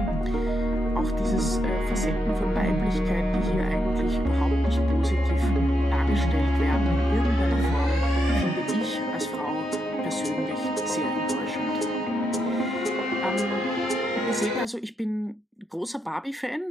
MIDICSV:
0, 0, Header, 1, 8, 480
1, 0, Start_track
1, 0, Tempo, 521739
1, 72, Time_signature, 4, 2, 24, 8
1, 13476, End_track
2, 0, Start_track
2, 0, Title_t, "Grand piano"
2, 0, Program_c, 0, 0
2, 0, Control_c, 0, 64, 127
2, 0, Note_on_c, 0, 60, 54
2, 0, Note_on_c, 0, 65, 65
2, 0, Note_on_c, 0, 77, 85
2, 74, Note_on_c, 0, 63, 70
2, 84, Control_c, 0, 64, 0
2, 93, Note_off_c, 0, 60, 0
2, 93, Note_off_c, 0, 65, 0
2, 93, Note_off_c, 0, 77, 0
2, 187, Note_off_c, 0, 63, 0
2, 192, Note_on_c, 0, 66, 63
2, 260, Note_off_c, 0, 66, 0
2, 262, Control_c, 0, 64, 127
2, 313, Note_on_c, 0, 70, 81
2, 380, Note_off_c, 0, 70, 0
2, 435, Note_on_c, 0, 75, 75
2, 547, Note_off_c, 0, 75, 0
2, 554, Note_on_c, 0, 63, 85
2, 666, Note_off_c, 0, 63, 0
2, 674, Note_on_c, 0, 66, 57
2, 787, Note_off_c, 0, 66, 0
2, 792, Note_on_c, 0, 70, 62
2, 905, Note_off_c, 0, 70, 0
2, 911, Note_on_c, 0, 75, 57
2, 980, Note_off_c, 0, 75, 0
2, 1034, Note_on_c, 0, 63, 70
2, 1147, Note_off_c, 0, 63, 0
2, 1152, Note_on_c, 0, 66, 62
2, 1220, Note_off_c, 0, 66, 0
2, 1274, Note_on_c, 0, 70, 86
2, 1341, Note_off_c, 0, 70, 0
2, 1395, Note_on_c, 0, 66, 63
2, 1461, Note_off_c, 0, 66, 0
2, 1510, Note_on_c, 0, 63, 78
2, 1625, Note_off_c, 0, 63, 0
2, 1628, Note_on_c, 0, 66, 59
2, 1744, Note_off_c, 0, 66, 0
2, 1750, Note_on_c, 0, 70, 61
2, 1865, Note_off_c, 0, 70, 0
2, 1873, Note_on_c, 0, 75, 64
2, 1941, Note_off_c, 0, 75, 0
2, 1989, Note_on_c, 0, 63, 68
2, 2104, Note_off_c, 0, 63, 0
2, 2109, Note_on_c, 0, 66, 62
2, 2179, Note_off_c, 0, 66, 0
2, 2230, Note_on_c, 0, 70, 85
2, 2299, Note_off_c, 0, 70, 0
2, 2350, Note_on_c, 0, 75, 84
2, 2464, Note_off_c, 0, 75, 0
2, 2469, Note_on_c, 0, 63, 86
2, 2584, Note_off_c, 0, 63, 0
2, 2590, Note_on_c, 0, 66, 64
2, 2705, Note_off_c, 0, 66, 0
2, 2711, Note_on_c, 0, 70, 63
2, 2825, Note_off_c, 0, 70, 0
2, 2831, Note_on_c, 0, 75, 61
2, 2900, Note_off_c, 0, 75, 0
2, 2950, Note_on_c, 0, 63, 70
2, 3065, Note_off_c, 0, 63, 0
2, 3073, Note_on_c, 0, 66, 63
2, 3141, Note_off_c, 0, 66, 0
2, 3191, Note_on_c, 0, 70, 87
2, 3260, Note_off_c, 0, 70, 0
2, 3312, Note_on_c, 0, 66, 66
2, 3380, Note_off_c, 0, 66, 0
2, 3433, Note_on_c, 0, 63, 84
2, 3546, Note_off_c, 0, 63, 0
2, 3552, Note_on_c, 0, 66, 64
2, 3666, Note_off_c, 0, 66, 0
2, 3672, Note_on_c, 0, 70, 59
2, 3786, Note_off_c, 0, 70, 0
2, 3791, Note_on_c, 0, 75, 64
2, 3860, Note_off_c, 0, 75, 0
2, 3912, Note_on_c, 0, 61, 74
2, 3922, Control_c, 0, 64, 0
2, 4026, Note_off_c, 0, 61, 0
2, 4032, Note_on_c, 0, 65, 66
2, 4074, Control_c, 0, 64, 127
2, 4100, Note_off_c, 0, 65, 0
2, 4151, Note_on_c, 0, 68, 91
2, 4220, Note_off_c, 0, 68, 0
2, 4269, Note_on_c, 0, 73, 85
2, 4384, Note_off_c, 0, 73, 0
2, 4392, Note_on_c, 0, 61, 88
2, 4506, Note_off_c, 0, 61, 0
2, 4511, Note_on_c, 0, 65, 67
2, 4625, Note_off_c, 0, 65, 0
2, 4633, Note_on_c, 0, 68, 66
2, 4746, Note_off_c, 0, 68, 0
2, 4753, Note_on_c, 0, 73, 60
2, 4821, Note_off_c, 0, 73, 0
2, 4871, Note_on_c, 0, 61, 73
2, 4985, Note_off_c, 0, 61, 0
2, 4994, Note_on_c, 0, 65, 64
2, 5061, Note_off_c, 0, 65, 0
2, 5114, Note_on_c, 0, 68, 88
2, 5181, Note_off_c, 0, 68, 0
2, 5233, Note_on_c, 0, 65, 65
2, 5301, Note_off_c, 0, 65, 0
2, 5353, Note_on_c, 0, 61, 85
2, 5466, Note_off_c, 0, 61, 0
2, 5475, Note_on_c, 0, 65, 62
2, 5587, Note_off_c, 0, 65, 0
2, 5595, Note_on_c, 0, 68, 61
2, 5707, Note_off_c, 0, 68, 0
2, 5712, Note_on_c, 0, 73, 64
2, 5780, Note_off_c, 0, 73, 0
2, 5832, Note_on_c, 0, 61, 67
2, 5946, Note_off_c, 0, 61, 0
2, 5953, Note_on_c, 0, 65, 65
2, 6021, Note_off_c, 0, 65, 0
2, 6071, Note_on_c, 0, 68, 81
2, 6139, Note_off_c, 0, 68, 0
2, 6189, Note_on_c, 0, 73, 83
2, 6304, Note_off_c, 0, 73, 0
2, 6310, Note_on_c, 0, 61, 89
2, 6425, Note_off_c, 0, 61, 0
2, 6431, Note_on_c, 0, 65, 70
2, 6545, Note_off_c, 0, 65, 0
2, 6549, Note_on_c, 0, 68, 69
2, 6664, Note_off_c, 0, 68, 0
2, 6668, Note_on_c, 0, 73, 60
2, 6738, Note_off_c, 0, 73, 0
2, 6790, Note_on_c, 0, 61, 69
2, 6905, Note_off_c, 0, 61, 0
2, 6912, Note_on_c, 0, 65, 65
2, 6980, Note_off_c, 0, 65, 0
2, 7028, Note_on_c, 0, 80, 89
2, 7144, Note_off_c, 0, 80, 0
2, 7149, Note_on_c, 0, 73, 70
2, 7254, Note_off_c, 0, 73, 0
2, 7268, Note_on_c, 0, 73, 68
2, 7338, Note_off_c, 0, 73, 0
2, 7387, Note_on_c, 0, 85, 63
2, 7503, Note_off_c, 0, 85, 0
2, 7506, Note_on_c, 0, 65, 76
2, 7577, Note_off_c, 0, 65, 0
2, 7624, Note_on_c, 0, 77, 61
2, 7742, Note_off_c, 0, 77, 0
2, 7746, Note_on_c, 0, 60, 73
2, 7762, Control_c, 0, 64, 0
2, 7863, Note_off_c, 0, 60, 0
2, 7868, Note_on_c, 0, 63, 65
2, 7902, Control_c, 0, 64, 127
2, 7938, Note_off_c, 0, 63, 0
2, 7985, Note_on_c, 0, 68, 86
2, 8057, Note_off_c, 0, 68, 0
2, 8106, Note_on_c, 0, 72, 82
2, 8222, Note_off_c, 0, 72, 0
2, 8227, Note_on_c, 0, 60, 88
2, 8343, Note_off_c, 0, 60, 0
2, 8344, Note_on_c, 0, 63, 67
2, 8462, Note_off_c, 0, 63, 0
2, 8468, Note_on_c, 0, 68, 72
2, 8584, Note_off_c, 0, 68, 0
2, 8586, Note_on_c, 0, 72, 62
2, 8657, Note_off_c, 0, 72, 0
2, 8710, Note_on_c, 0, 60, 73
2, 8825, Note_off_c, 0, 60, 0
2, 8829, Note_on_c, 0, 63, 66
2, 8899, Note_off_c, 0, 63, 0
2, 8949, Note_on_c, 0, 68, 92
2, 9018, Note_off_c, 0, 68, 0
2, 9069, Note_on_c, 0, 63, 68
2, 9138, Note_off_c, 0, 63, 0
2, 9188, Note_on_c, 0, 60, 88
2, 9304, Note_off_c, 0, 60, 0
2, 9308, Note_on_c, 0, 63, 65
2, 9423, Note_off_c, 0, 63, 0
2, 9430, Note_on_c, 0, 68, 66
2, 9545, Note_off_c, 0, 68, 0
2, 9549, Note_on_c, 0, 72, 65
2, 9619, Note_off_c, 0, 72, 0
2, 9670, Note_on_c, 0, 60, 70
2, 9784, Note_off_c, 0, 60, 0
2, 9789, Note_on_c, 0, 63, 67
2, 9859, Note_off_c, 0, 63, 0
2, 9905, Note_on_c, 0, 68, 91
2, 9976, Note_off_c, 0, 68, 0
2, 10025, Note_on_c, 0, 72, 86
2, 10142, Note_off_c, 0, 72, 0
2, 10146, Note_on_c, 0, 60, 89
2, 10263, Note_off_c, 0, 60, 0
2, 10264, Note_on_c, 0, 63, 68
2, 10382, Note_off_c, 0, 63, 0
2, 10387, Note_on_c, 0, 68, 74
2, 10503, Note_off_c, 0, 68, 0
2, 10506, Note_on_c, 0, 72, 64
2, 10577, Note_off_c, 0, 72, 0
2, 10627, Note_on_c, 0, 60, 75
2, 10743, Note_off_c, 0, 60, 0
2, 10746, Note_on_c, 0, 63, 67
2, 10817, Note_off_c, 0, 63, 0
2, 10864, Note_on_c, 0, 68, 96
2, 10936, Note_off_c, 0, 68, 0
2, 10984, Note_on_c, 0, 63, 69
2, 11056, Note_off_c, 0, 63, 0
2, 11102, Note_on_c, 0, 60, 94
2, 11221, Note_off_c, 0, 60, 0
2, 11225, Note_on_c, 0, 63, 71
2, 11342, Note_off_c, 0, 63, 0
2, 11346, Note_on_c, 0, 68, 64
2, 11463, Note_off_c, 0, 68, 0
2, 11465, Note_on_c, 0, 72, 68
2, 11537, Note_off_c, 0, 72, 0
2, 11587, Note_on_c, 0, 60, 75
2, 11605, Control_c, 0, 64, 0
2, 11703, Note_off_c, 0, 60, 0
2, 11710, Note_on_c, 0, 65, 71
2, 11771, Control_c, 0, 64, 127
2, 11779, Note_off_c, 0, 65, 0
2, 11826, Note_on_c, 0, 68, 94
2, 11897, Note_off_c, 0, 68, 0
2, 11948, Note_on_c, 0, 72, 95
2, 12064, Note_off_c, 0, 72, 0
2, 12066, Note_on_c, 0, 60, 95
2, 12183, Note_off_c, 0, 60, 0
2, 12188, Note_on_c, 0, 65, 71
2, 12304, Note_off_c, 0, 65, 0
2, 12308, Note_on_c, 0, 68, 70
2, 12424, Note_off_c, 0, 68, 0
2, 12428, Note_on_c, 0, 72, 70
2, 12498, Note_off_c, 0, 72, 0
2, 12550, Note_on_c, 0, 60, 73
2, 12665, Note_off_c, 0, 60, 0
2, 12670, Note_on_c, 0, 65, 76
2, 12739, Note_off_c, 0, 65, 0
2, 12789, Note_on_c, 0, 68, 100
2, 12859, Note_off_c, 0, 68, 0
2, 12911, Note_on_c, 0, 65, 72
2, 12979, Note_off_c, 0, 65, 0
2, 13030, Note_on_c, 0, 60, 84
2, 13145, Note_off_c, 0, 60, 0
2, 13153, Note_on_c, 0, 65, 67
2, 13266, Note_off_c, 0, 65, 0
2, 13272, Note_on_c, 0, 68, 68
2, 13386, Note_off_c, 0, 68, 0
2, 13393, Note_on_c, 0, 72, 69
2, 13460, Note_off_c, 0, 72, 0
2, 13476, End_track
3, 0, Start_track
3, 0, Title_t, "String section"
3, 0, Program_c, 1, 48
3, 71, Note_on_c, 1, 51, 64
3, 73, Note_on_c, 1, 66, 59
3, 73, Note_on_c, 1, 70, 66
3, 75, Note_on_c, 1, 63, 59
3, 3874, Note_off_c, 1, 51, 0
3, 3875, Note_off_c, 1, 66, 0
3, 3875, Note_off_c, 1, 70, 0
3, 3876, Note_off_c, 1, 63, 0
3, 3911, Note_on_c, 1, 49, 66
3, 3911, Note_on_c, 1, 65, 63
3, 3913, Note_on_c, 1, 61, 62
3, 3914, Note_on_c, 1, 68, 75
3, 7714, Note_off_c, 1, 49, 0
3, 7714, Note_off_c, 1, 65, 0
3, 7715, Note_off_c, 1, 61, 0
3, 7716, Note_off_c, 1, 68, 0
3, 7743, Note_on_c, 1, 56, 72
3, 7743, Note_on_c, 1, 60, 65
3, 7743, Note_on_c, 1, 63, 78
3, 11550, Note_off_c, 1, 63, 0
3, 11589, Note_on_c, 1, 65, 85
3, 13476, Note_off_c, 1, 56, 0
3, 13476, Note_off_c, 1, 60, 0
3, 13476, Note_off_c, 1, 65, 0
3, 13476, End_track
4, 0, Start_track
4, 0, Title_t, "Synth arpeggio sound"
4, 0, Program_c, 2, 84
4, 70, Note_on_c, 2, 63, 93
4, 143, Note_off_c, 2, 63, 0
4, 190, Note_on_c, 2, 66, 62
4, 264, Note_off_c, 2, 66, 0
4, 311, Note_on_c, 2, 63, 94
4, 421, Note_off_c, 2, 63, 0
4, 430, Note_on_c, 2, 75, 69
4, 504, Note_off_c, 2, 75, 0
4, 670, Note_on_c, 2, 63, 86
4, 744, Note_off_c, 2, 63, 0
4, 790, Note_on_c, 2, 66, 70
4, 864, Note_off_c, 2, 66, 0
4, 910, Note_on_c, 2, 63, 94
4, 1020, Note_off_c, 2, 63, 0
4, 1028, Note_on_c, 2, 75, 70
4, 1103, Note_off_c, 2, 75, 0
4, 1270, Note_on_c, 2, 63, 89
4, 1344, Note_off_c, 2, 63, 0
4, 1389, Note_on_c, 2, 66, 67
4, 1463, Note_off_c, 2, 66, 0
4, 1510, Note_on_c, 2, 63, 83
4, 1620, Note_off_c, 2, 63, 0
4, 1630, Note_on_c, 2, 75, 67
4, 1703, Note_off_c, 2, 75, 0
4, 1870, Note_on_c, 2, 63, 95
4, 1943, Note_off_c, 2, 63, 0
4, 1989, Note_on_c, 2, 66, 72
4, 2063, Note_off_c, 2, 66, 0
4, 2110, Note_on_c, 2, 63, 87
4, 2220, Note_off_c, 2, 63, 0
4, 2230, Note_on_c, 2, 75, 72
4, 2304, Note_off_c, 2, 75, 0
4, 2470, Note_on_c, 2, 63, 89
4, 2543, Note_off_c, 2, 63, 0
4, 2590, Note_on_c, 2, 66, 62
4, 2663, Note_off_c, 2, 66, 0
4, 2709, Note_on_c, 2, 63, 85
4, 2820, Note_off_c, 2, 63, 0
4, 2831, Note_on_c, 2, 75, 69
4, 2904, Note_off_c, 2, 75, 0
4, 3071, Note_on_c, 2, 63, 92
4, 3144, Note_off_c, 2, 63, 0
4, 3189, Note_on_c, 2, 66, 70
4, 3263, Note_off_c, 2, 66, 0
4, 3311, Note_on_c, 2, 63, 89
4, 3420, Note_off_c, 2, 63, 0
4, 3431, Note_on_c, 2, 75, 70
4, 3504, Note_off_c, 2, 75, 0
4, 3671, Note_on_c, 2, 63, 89
4, 3744, Note_off_c, 2, 63, 0
4, 3789, Note_on_c, 2, 66, 68
4, 3863, Note_off_c, 2, 66, 0
4, 3910, Note_on_c, 2, 61, 88
4, 4020, Note_off_c, 2, 61, 0
4, 4030, Note_on_c, 2, 73, 63
4, 4104, Note_off_c, 2, 73, 0
4, 4270, Note_on_c, 2, 61, 88
4, 4343, Note_off_c, 2, 61, 0
4, 4390, Note_on_c, 2, 65, 73
4, 4463, Note_off_c, 2, 65, 0
4, 4509, Note_on_c, 2, 61, 88
4, 4620, Note_off_c, 2, 61, 0
4, 4630, Note_on_c, 2, 73, 73
4, 4704, Note_off_c, 2, 73, 0
4, 4869, Note_on_c, 2, 61, 88
4, 4943, Note_off_c, 2, 61, 0
4, 4992, Note_on_c, 2, 65, 69
4, 5065, Note_off_c, 2, 65, 0
4, 5112, Note_on_c, 2, 61, 91
4, 5221, Note_off_c, 2, 61, 0
4, 5231, Note_on_c, 2, 73, 68
4, 5304, Note_off_c, 2, 73, 0
4, 5472, Note_on_c, 2, 61, 98
4, 5545, Note_off_c, 2, 61, 0
4, 5593, Note_on_c, 2, 65, 68
4, 5665, Note_off_c, 2, 65, 0
4, 5712, Note_on_c, 2, 61, 94
4, 5821, Note_off_c, 2, 61, 0
4, 5832, Note_on_c, 2, 73, 78
4, 5905, Note_off_c, 2, 73, 0
4, 6071, Note_on_c, 2, 61, 98
4, 6144, Note_off_c, 2, 61, 0
4, 6191, Note_on_c, 2, 65, 69
4, 6264, Note_off_c, 2, 65, 0
4, 6311, Note_on_c, 2, 61, 96
4, 6420, Note_off_c, 2, 61, 0
4, 6430, Note_on_c, 2, 73, 70
4, 6504, Note_off_c, 2, 73, 0
4, 6669, Note_on_c, 2, 61, 97
4, 6743, Note_off_c, 2, 61, 0
4, 6790, Note_on_c, 2, 65, 73
4, 6863, Note_off_c, 2, 65, 0
4, 6908, Note_on_c, 2, 61, 92
4, 7019, Note_off_c, 2, 61, 0
4, 7031, Note_on_c, 2, 65, 66
4, 7104, Note_off_c, 2, 65, 0
4, 7271, Note_on_c, 2, 68, 75
4, 7344, Note_off_c, 2, 68, 0
4, 7389, Note_on_c, 2, 77, 66
4, 7434, Note_off_c, 2, 77, 0
4, 7508, Note_on_c, 2, 61, 72
4, 7583, Note_off_c, 2, 61, 0
4, 7629, Note_on_c, 2, 77, 71
4, 7674, Note_off_c, 2, 77, 0
4, 7749, Note_on_c, 2, 60, 90
4, 7823, Note_off_c, 2, 60, 0
4, 7870, Note_on_c, 2, 63, 67
4, 7943, Note_off_c, 2, 63, 0
4, 7991, Note_on_c, 2, 60, 102
4, 8101, Note_off_c, 2, 60, 0
4, 8109, Note_on_c, 2, 72, 73
4, 8183, Note_off_c, 2, 72, 0
4, 8349, Note_on_c, 2, 60, 95
4, 8423, Note_off_c, 2, 60, 0
4, 8470, Note_on_c, 2, 63, 72
4, 8543, Note_off_c, 2, 63, 0
4, 8589, Note_on_c, 2, 60, 98
4, 8700, Note_off_c, 2, 60, 0
4, 8710, Note_on_c, 2, 72, 74
4, 8784, Note_off_c, 2, 72, 0
4, 8948, Note_on_c, 2, 60, 96
4, 9023, Note_off_c, 2, 60, 0
4, 9068, Note_on_c, 2, 63, 70
4, 9143, Note_off_c, 2, 63, 0
4, 9189, Note_on_c, 2, 60, 87
4, 9299, Note_off_c, 2, 60, 0
4, 9310, Note_on_c, 2, 72, 73
4, 9384, Note_off_c, 2, 72, 0
4, 9549, Note_on_c, 2, 60, 90
4, 9623, Note_off_c, 2, 60, 0
4, 9669, Note_on_c, 2, 63, 78
4, 9743, Note_off_c, 2, 63, 0
4, 9788, Note_on_c, 2, 60, 84
4, 9899, Note_off_c, 2, 60, 0
4, 9907, Note_on_c, 2, 72, 77
4, 9982, Note_off_c, 2, 72, 0
4, 10150, Note_on_c, 2, 60, 94
4, 10223, Note_off_c, 2, 60, 0
4, 10271, Note_on_c, 2, 63, 70
4, 10344, Note_off_c, 2, 63, 0
4, 10391, Note_on_c, 2, 60, 101
4, 10501, Note_off_c, 2, 60, 0
4, 10512, Note_on_c, 2, 72, 76
4, 10584, Note_off_c, 2, 72, 0
4, 10751, Note_on_c, 2, 60, 94
4, 10824, Note_off_c, 2, 60, 0
4, 10872, Note_on_c, 2, 63, 77
4, 10944, Note_off_c, 2, 63, 0
4, 10991, Note_on_c, 2, 60, 97
4, 11100, Note_off_c, 2, 60, 0
4, 11109, Note_on_c, 2, 72, 75
4, 11183, Note_off_c, 2, 72, 0
4, 11351, Note_on_c, 2, 60, 96
4, 11424, Note_off_c, 2, 60, 0
4, 11472, Note_on_c, 2, 63, 73
4, 11544, Note_off_c, 2, 63, 0
4, 11592, Note_on_c, 2, 60, 98
4, 11701, Note_off_c, 2, 60, 0
4, 11709, Note_on_c, 2, 72, 68
4, 11783, Note_off_c, 2, 72, 0
4, 11949, Note_on_c, 2, 60, 99
4, 12023, Note_off_c, 2, 60, 0
4, 12072, Note_on_c, 2, 65, 73
4, 12145, Note_off_c, 2, 65, 0
4, 12190, Note_on_c, 2, 60, 94
4, 12300, Note_off_c, 2, 60, 0
4, 12312, Note_on_c, 2, 72, 74
4, 12384, Note_off_c, 2, 72, 0
4, 12549, Note_on_c, 2, 60, 98
4, 12623, Note_off_c, 2, 60, 0
4, 12671, Note_on_c, 2, 65, 73
4, 12744, Note_off_c, 2, 65, 0
4, 12791, Note_on_c, 2, 60, 91
4, 12901, Note_off_c, 2, 60, 0
4, 12910, Note_on_c, 2, 72, 73
4, 12984, Note_off_c, 2, 72, 0
4, 13149, Note_on_c, 2, 60, 93
4, 13223, Note_off_c, 2, 60, 0
4, 13269, Note_on_c, 2, 65, 74
4, 13343, Note_off_c, 2, 65, 0
4, 13389, Note_on_c, 2, 60, 93
4, 13476, Note_off_c, 2, 60, 0
4, 13476, End_track
5, 0, Start_track
5, 0, Title_t, "Cello"
5, 0, Program_c, 3, 42
5, 71, Note_on_c, 3, 58, 80
5, 994, Note_off_c, 3, 58, 0
5, 1033, Note_on_c, 3, 58, 87
5, 1516, Note_on_c, 3, 56, 81
5, 1530, Note_off_c, 3, 58, 0
5, 1996, Note_on_c, 3, 54, 89
5, 2010, Note_off_c, 3, 56, 0
5, 3435, Note_on_c, 3, 58, 88
5, 3448, Note_off_c, 3, 54, 0
5, 3914, Note_on_c, 3, 61, 98
5, 3928, Note_off_c, 3, 58, 0
5, 4274, Note_on_c, 3, 58, 83
5, 4288, Note_off_c, 3, 61, 0
5, 4627, Note_off_c, 3, 58, 0
5, 4632, Note_on_c, 3, 60, 83
5, 4875, Note_on_c, 3, 61, 102
5, 4889, Note_off_c, 3, 60, 0
5, 7263, Note_off_c, 3, 61, 0
5, 7268, Note_on_c, 3, 61, 83
5, 7749, Note_on_c, 3, 63, 92
5, 7763, Note_off_c, 3, 61, 0
5, 8703, Note_off_c, 3, 63, 0
5, 8708, Note_on_c, 3, 63, 88
5, 9129, Note_on_c, 3, 61, 63
5, 9143, Note_off_c, 3, 63, 0
5, 9189, Note_on_c, 3, 60, 81
5, 9203, Note_off_c, 3, 61, 0
5, 9669, Note_on_c, 3, 63, 92
5, 9683, Note_off_c, 3, 60, 0
5, 10625, Note_off_c, 3, 63, 0
5, 10631, Note_on_c, 3, 63, 98
5, 11107, Note_on_c, 3, 58, 83
5, 11121, Note_off_c, 3, 63, 0
5, 11589, Note_on_c, 3, 60, 93
5, 11602, Note_off_c, 3, 58, 0
5, 12546, Note_off_c, 3, 60, 0
5, 12551, Note_on_c, 3, 60, 101
5, 13030, Note_on_c, 3, 56, 87
5, 13044, Note_off_c, 3, 60, 0
5, 13476, Note_off_c, 3, 56, 0
5, 13476, End_track
6, 0, Start_track
6, 0, Title_t, "Sub bass"
6, 0, Program_c, 4, 38
6, 71, Note_on_c, 4, 27, 74
6, 3887, Note_off_c, 4, 27, 0
6, 3911, Note_on_c, 4, 37, 79
6, 7727, Note_off_c, 4, 37, 0
6, 7988, Note_on_c, 4, 32, 94
6, 8180, Note_off_c, 4, 32, 0
6, 8469, Note_on_c, 4, 32, 84
6, 8661, Note_off_c, 4, 32, 0
6, 8951, Note_on_c, 4, 32, 90
6, 9142, Note_off_c, 4, 32, 0
6, 9430, Note_on_c, 4, 32, 95
6, 9621, Note_off_c, 4, 32, 0
6, 9908, Note_on_c, 4, 32, 94
6, 10100, Note_off_c, 4, 32, 0
6, 10390, Note_on_c, 4, 32, 94
6, 10581, Note_off_c, 4, 32, 0
6, 10869, Note_on_c, 4, 32, 92
6, 11061, Note_off_c, 4, 32, 0
6, 11353, Note_on_c, 4, 32, 93
6, 11543, Note_off_c, 4, 32, 0
6, 11831, Note_on_c, 4, 29, 91
6, 12022, Note_off_c, 4, 29, 0
6, 12310, Note_on_c, 4, 29, 89
6, 12501, Note_off_c, 4, 29, 0
6, 12791, Note_on_c, 4, 29, 95
6, 12982, Note_off_c, 4, 29, 0
6, 13270, Note_on_c, 4, 29, 98
6, 13461, Note_off_c, 4, 29, 0
6, 13476, End_track
7, 0, Start_track
7, 0, Title_t, "Riser"
7, 0, Program_c, 5, 103
7, 3910, Note_on_c, 5, 60, 63
7, 7748, Note_off_c, 5, 60, 0
7, 7748, Note_on_c, 5, 60, 70
7, 13476, Note_off_c, 5, 60, 0
7, 13476, End_track
8, 0, Start_track
8, 0, Title_t, "Drums"
8, 1152, Note_on_c, 9, 45, 45
8, 1244, Note_off_c, 9, 45, 0
8, 1751, Note_on_c, 9, 45, 51
8, 1843, Note_off_c, 9, 45, 0
8, 2352, Note_on_c, 9, 45, 54
8, 2444, Note_off_c, 9, 45, 0
8, 3071, Note_on_c, 9, 45, 46
8, 3163, Note_off_c, 9, 45, 0
8, 4989, Note_on_c, 9, 45, 49
8, 5081, Note_off_c, 9, 45, 0
8, 5588, Note_on_c, 9, 45, 57
8, 5680, Note_off_c, 9, 45, 0
8, 6190, Note_on_c, 9, 45, 54
8, 6282, Note_off_c, 9, 45, 0
8, 6909, Note_on_c, 9, 45, 47
8, 7001, Note_off_c, 9, 45, 0
8, 7629, Note_on_c, 9, 45, 56
8, 7721, Note_off_c, 9, 45, 0
8, 7989, Note_on_c, 9, 82, 52
8, 8081, Note_off_c, 9, 82, 0
8, 8469, Note_on_c, 9, 82, 51
8, 8561, Note_off_c, 9, 82, 0
8, 8946, Note_on_c, 9, 82, 51
8, 9038, Note_off_c, 9, 82, 0
8, 9428, Note_on_c, 9, 82, 57
8, 9520, Note_off_c, 9, 82, 0
8, 9909, Note_on_c, 9, 82, 58
8, 10001, Note_off_c, 9, 82, 0
8, 10389, Note_on_c, 9, 82, 60
8, 10481, Note_off_c, 9, 82, 0
8, 10871, Note_on_c, 9, 82, 54
8, 10963, Note_off_c, 9, 82, 0
8, 11349, Note_on_c, 9, 82, 62
8, 11441, Note_off_c, 9, 82, 0
8, 11829, Note_on_c, 9, 82, 57
8, 11921, Note_off_c, 9, 82, 0
8, 12309, Note_on_c, 9, 82, 60
8, 12401, Note_off_c, 9, 82, 0
8, 12789, Note_on_c, 9, 82, 58
8, 12881, Note_off_c, 9, 82, 0
8, 13269, Note_on_c, 9, 82, 63
8, 13361, Note_off_c, 9, 82, 0
8, 13476, End_track
0, 0, End_of_file